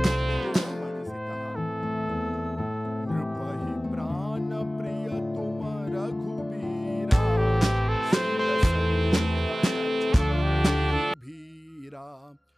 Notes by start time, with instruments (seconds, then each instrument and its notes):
Already playing: fingered electric bass C2, harmonium C3 F3 A3 D4, trumpet C5
0.04 twelve-string acoustic guitar F3 C4 F4 A4, french horn C4, snare, clap, closed hi-hat, tambourine
0.29 twelve-string acoustic guitar C4 F4 A4, tambourine
0.44 clap
0.54 twelve-string acoustic guitar F3 C4 F4 A4, snare, clap, closed hi-hat, tambourine
0.69 clap
1.06 steel-string acoustic guitar A2, trumpet C5
1.33 steel-string acoustic guitar C4
1.55 steel-string acoustic guitar E3, trumpet A4
1.83 steel-string acoustic guitar A3
2.08 steel-string acoustic guitar E2 C4
2.34 steel-string acoustic guitar A3
2.56 steel-string acoustic guitar A2, trumpet A4
2.85 steel-string acoustic guitar C4
3.07 steel-string acoustic guitar E3, trumpet G4
3.35 steel-string acoustic guitar A3
3.60 steel-string acoustic guitar E2 C4
3.84 steel-string acoustic guitar A3
4.10 steel-string acoustic guitar D3
4.36 steel-string acoustic guitar F4
4.61 steel-string acoustic guitar A3
4.86 steel-string acoustic guitar D4
5.11 steel-string acoustic guitar A2 F4
5.37 steel-string acoustic guitar D4
5.62 steel-string acoustic guitar D3
5.87 steel-string acoustic guitar F4
6.11 steel-string acoustic guitar A3
6.38 steel-string acoustic guitar D4
6.62 steel-string acoustic guitar A2 F4
6.88 steel-string acoustic guitar D4
7.11 fingered electric bass A1, twelve-string acoustic guitar A2 E3 A3 C4 E4 A4, harmonium C3 E3 A3 E4, french horn C4, trumpet A4, kick, clap, closed hi-hat
7.38 trumpet G4
7.61 twelve-string acoustic guitar A3 C4 E4 A4, snare, clap, closed hi-hat
7.89 trumpet A4
8.11 twelve-string acoustic guitar A3 C4 E4 A4, trumpet C5, snare, clap, closed hi-hat
8.39 trumpet C5
8.62 fingered electric bass E2, twelve-string acoustic guitar A2 E3 A3 C4 E4 A4, kick, clap, closed hi-hat
9.11 twelve-string acoustic guitar A3 C4 E4 A4, snare, clap, closed hi-hat
9.63 twelve-string acoustic guitar A3 C4 E4 A4, snare, clap, closed hi-hat
10.13 fingered electric bass D2, twelve-string acoustic guitar D3 F3 D4 F4 A4, harmonium D3 F3 D4, french horn D4, kick, clap, closed hi-hat
10.18 trumpet A4
10.34 trumpet F4
10.43 trumpet G4
10.64 twelve-string acoustic guitar F3 D4 F4 A4, snare, clap, closed hi-hat
10.88 twelve-string acoustic guitar D4 F4 A4
10.92 trumpet A4